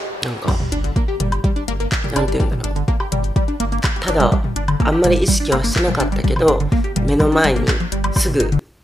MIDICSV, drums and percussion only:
0, 0, Header, 1, 2, 480
1, 0, Start_track
1, 0, Key_signature, -2, "minor"
1, 0, Tempo, 480000
1, 481, Time_signature, 4, 2, 24, 8
1, 8593, End_track
2, 0, Start_track
2, 0, Title_t, "Drums"
2, 480, Note_on_c, 9, 36, 117
2, 481, Note_on_c, 9, 42, 48
2, 481, Note_on_c, 9, 49, 103
2, 481, Note_on_c, 9, 77, 49
2, 580, Note_off_c, 9, 36, 0
2, 581, Note_off_c, 9, 42, 0
2, 581, Note_off_c, 9, 49, 0
2, 581, Note_off_c, 9, 77, 0
2, 601, Note_on_c, 9, 45, 80
2, 701, Note_off_c, 9, 45, 0
2, 721, Note_on_c, 9, 42, 104
2, 821, Note_off_c, 9, 42, 0
2, 842, Note_on_c, 9, 42, 36
2, 942, Note_off_c, 9, 42, 0
2, 960, Note_on_c, 9, 36, 121
2, 961, Note_on_c, 9, 42, 48
2, 1060, Note_off_c, 9, 36, 0
2, 1061, Note_off_c, 9, 42, 0
2, 1200, Note_on_c, 9, 42, 114
2, 1200, Note_on_c, 9, 45, 82
2, 1300, Note_off_c, 9, 42, 0
2, 1300, Note_off_c, 9, 45, 0
2, 1321, Note_on_c, 9, 42, 36
2, 1321, Note_on_c, 9, 77, 50
2, 1421, Note_off_c, 9, 42, 0
2, 1421, Note_off_c, 9, 77, 0
2, 1440, Note_on_c, 9, 36, 127
2, 1441, Note_on_c, 9, 42, 46
2, 1540, Note_off_c, 9, 36, 0
2, 1541, Note_off_c, 9, 42, 0
2, 1562, Note_on_c, 9, 42, 32
2, 1662, Note_off_c, 9, 42, 0
2, 1681, Note_on_c, 9, 42, 105
2, 1781, Note_off_c, 9, 42, 0
2, 1802, Note_on_c, 9, 42, 35
2, 1902, Note_off_c, 9, 42, 0
2, 1920, Note_on_c, 9, 36, 119
2, 1921, Note_on_c, 9, 39, 125
2, 1921, Note_on_c, 9, 42, 46
2, 2020, Note_off_c, 9, 36, 0
2, 2021, Note_off_c, 9, 39, 0
2, 2021, Note_off_c, 9, 42, 0
2, 2041, Note_on_c, 9, 42, 33
2, 2041, Note_on_c, 9, 45, 88
2, 2141, Note_off_c, 9, 42, 0
2, 2141, Note_off_c, 9, 45, 0
2, 2160, Note_on_c, 9, 42, 109
2, 2160, Note_on_c, 9, 77, 52
2, 2260, Note_off_c, 9, 42, 0
2, 2260, Note_off_c, 9, 77, 0
2, 2281, Note_on_c, 9, 42, 35
2, 2381, Note_off_c, 9, 42, 0
2, 2400, Note_on_c, 9, 36, 125
2, 2400, Note_on_c, 9, 42, 45
2, 2500, Note_off_c, 9, 36, 0
2, 2500, Note_off_c, 9, 42, 0
2, 2521, Note_on_c, 9, 45, 75
2, 2621, Note_off_c, 9, 45, 0
2, 2640, Note_on_c, 9, 42, 108
2, 2740, Note_off_c, 9, 42, 0
2, 2761, Note_on_c, 9, 42, 36
2, 2861, Note_off_c, 9, 42, 0
2, 2880, Note_on_c, 9, 36, 124
2, 2880, Note_on_c, 9, 42, 47
2, 2980, Note_off_c, 9, 36, 0
2, 2980, Note_off_c, 9, 42, 0
2, 3000, Note_on_c, 9, 77, 52
2, 3100, Note_off_c, 9, 77, 0
2, 3120, Note_on_c, 9, 42, 118
2, 3120, Note_on_c, 9, 45, 80
2, 3220, Note_off_c, 9, 42, 0
2, 3220, Note_off_c, 9, 45, 0
2, 3240, Note_on_c, 9, 42, 35
2, 3340, Note_off_c, 9, 42, 0
2, 3360, Note_on_c, 9, 36, 127
2, 3360, Note_on_c, 9, 42, 46
2, 3460, Note_off_c, 9, 36, 0
2, 3460, Note_off_c, 9, 42, 0
2, 3481, Note_on_c, 9, 42, 31
2, 3581, Note_off_c, 9, 42, 0
2, 3600, Note_on_c, 9, 42, 105
2, 3700, Note_off_c, 9, 42, 0
2, 3721, Note_on_c, 9, 42, 33
2, 3821, Note_off_c, 9, 42, 0
2, 3840, Note_on_c, 9, 36, 123
2, 3841, Note_on_c, 9, 39, 124
2, 3841, Note_on_c, 9, 42, 46
2, 3841, Note_on_c, 9, 77, 52
2, 3940, Note_off_c, 9, 36, 0
2, 3941, Note_off_c, 9, 39, 0
2, 3941, Note_off_c, 9, 42, 0
2, 3941, Note_off_c, 9, 77, 0
2, 3961, Note_on_c, 9, 42, 31
2, 4061, Note_off_c, 9, 42, 0
2, 4081, Note_on_c, 9, 42, 116
2, 4181, Note_off_c, 9, 42, 0
2, 4201, Note_on_c, 9, 42, 64
2, 4301, Note_off_c, 9, 42, 0
2, 4320, Note_on_c, 9, 36, 124
2, 4320, Note_on_c, 9, 42, 44
2, 4420, Note_off_c, 9, 36, 0
2, 4420, Note_off_c, 9, 42, 0
2, 4441, Note_on_c, 9, 45, 75
2, 4541, Note_off_c, 9, 45, 0
2, 4561, Note_on_c, 9, 42, 113
2, 4661, Note_off_c, 9, 42, 0
2, 4681, Note_on_c, 9, 42, 35
2, 4681, Note_on_c, 9, 77, 56
2, 4781, Note_off_c, 9, 42, 0
2, 4781, Note_off_c, 9, 77, 0
2, 4800, Note_on_c, 9, 36, 127
2, 4801, Note_on_c, 9, 42, 44
2, 4900, Note_off_c, 9, 36, 0
2, 4901, Note_off_c, 9, 42, 0
2, 5041, Note_on_c, 9, 42, 115
2, 5041, Note_on_c, 9, 45, 75
2, 5141, Note_off_c, 9, 42, 0
2, 5141, Note_off_c, 9, 45, 0
2, 5161, Note_on_c, 9, 42, 34
2, 5261, Note_off_c, 9, 42, 0
2, 5280, Note_on_c, 9, 36, 127
2, 5281, Note_on_c, 9, 42, 44
2, 5380, Note_off_c, 9, 36, 0
2, 5381, Note_off_c, 9, 42, 0
2, 5401, Note_on_c, 9, 42, 29
2, 5501, Note_off_c, 9, 42, 0
2, 5521, Note_on_c, 9, 42, 113
2, 5521, Note_on_c, 9, 77, 50
2, 5621, Note_off_c, 9, 42, 0
2, 5621, Note_off_c, 9, 77, 0
2, 5641, Note_on_c, 9, 42, 31
2, 5741, Note_off_c, 9, 42, 0
2, 5760, Note_on_c, 9, 36, 125
2, 5761, Note_on_c, 9, 39, 125
2, 5761, Note_on_c, 9, 42, 44
2, 5860, Note_off_c, 9, 36, 0
2, 5861, Note_off_c, 9, 39, 0
2, 5861, Note_off_c, 9, 42, 0
2, 5882, Note_on_c, 9, 42, 30
2, 5882, Note_on_c, 9, 45, 84
2, 5982, Note_off_c, 9, 42, 0
2, 5982, Note_off_c, 9, 45, 0
2, 6001, Note_on_c, 9, 42, 116
2, 6101, Note_off_c, 9, 42, 0
2, 6121, Note_on_c, 9, 42, 33
2, 6221, Note_off_c, 9, 42, 0
2, 6240, Note_on_c, 9, 36, 122
2, 6241, Note_on_c, 9, 42, 42
2, 6340, Note_off_c, 9, 36, 0
2, 6341, Note_off_c, 9, 42, 0
2, 6362, Note_on_c, 9, 45, 78
2, 6362, Note_on_c, 9, 77, 54
2, 6462, Note_off_c, 9, 45, 0
2, 6462, Note_off_c, 9, 77, 0
2, 6481, Note_on_c, 9, 42, 112
2, 6581, Note_off_c, 9, 42, 0
2, 6602, Note_on_c, 9, 42, 34
2, 6701, Note_off_c, 9, 42, 0
2, 6720, Note_on_c, 9, 36, 127
2, 6720, Note_on_c, 9, 42, 44
2, 6820, Note_off_c, 9, 36, 0
2, 6820, Note_off_c, 9, 42, 0
2, 6841, Note_on_c, 9, 42, 31
2, 6941, Note_off_c, 9, 42, 0
2, 6961, Note_on_c, 9, 42, 110
2, 6961, Note_on_c, 9, 45, 78
2, 7061, Note_off_c, 9, 42, 0
2, 7061, Note_off_c, 9, 45, 0
2, 7082, Note_on_c, 9, 42, 33
2, 7182, Note_off_c, 9, 42, 0
2, 7200, Note_on_c, 9, 36, 126
2, 7201, Note_on_c, 9, 42, 44
2, 7201, Note_on_c, 9, 77, 55
2, 7300, Note_off_c, 9, 36, 0
2, 7301, Note_off_c, 9, 42, 0
2, 7301, Note_off_c, 9, 77, 0
2, 7322, Note_on_c, 9, 42, 30
2, 7422, Note_off_c, 9, 42, 0
2, 7441, Note_on_c, 9, 42, 110
2, 7541, Note_off_c, 9, 42, 0
2, 7562, Note_on_c, 9, 42, 32
2, 7661, Note_off_c, 9, 42, 0
2, 7680, Note_on_c, 9, 36, 124
2, 7681, Note_on_c, 9, 39, 118
2, 7681, Note_on_c, 9, 42, 44
2, 7780, Note_off_c, 9, 36, 0
2, 7781, Note_off_c, 9, 39, 0
2, 7781, Note_off_c, 9, 42, 0
2, 7801, Note_on_c, 9, 42, 29
2, 7901, Note_off_c, 9, 42, 0
2, 7920, Note_on_c, 9, 42, 118
2, 8021, Note_off_c, 9, 42, 0
2, 8041, Note_on_c, 9, 42, 64
2, 8041, Note_on_c, 9, 77, 54
2, 8141, Note_off_c, 9, 42, 0
2, 8141, Note_off_c, 9, 77, 0
2, 8160, Note_on_c, 9, 36, 116
2, 8161, Note_on_c, 9, 42, 43
2, 8161, Note_on_c, 9, 77, 54
2, 8260, Note_off_c, 9, 36, 0
2, 8261, Note_off_c, 9, 42, 0
2, 8261, Note_off_c, 9, 77, 0
2, 8281, Note_on_c, 9, 45, 82
2, 8381, Note_off_c, 9, 45, 0
2, 8400, Note_on_c, 9, 42, 110
2, 8500, Note_off_c, 9, 42, 0
2, 8521, Note_on_c, 9, 42, 33
2, 8593, Note_off_c, 9, 42, 0
2, 8593, End_track
0, 0, End_of_file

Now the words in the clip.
なんかなんて言うんだろう。ただあんまり意識はしてなかったけど目の前にすぐ